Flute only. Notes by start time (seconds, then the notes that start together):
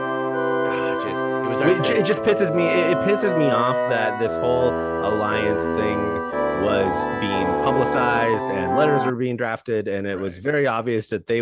Already playing: C6
0.32 C6
1.42 C6
2.55 C6
3.23 B5
3.56 B5
4.61 B5
5.64 B5
6.34 B5
6.67 B5
7.69 B5
8.71 C6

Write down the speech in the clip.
just it was It, it just pisses me. It, it pisses me off that this whole alliance thing was being publicized and letters were being drafted, and it was very obvious that they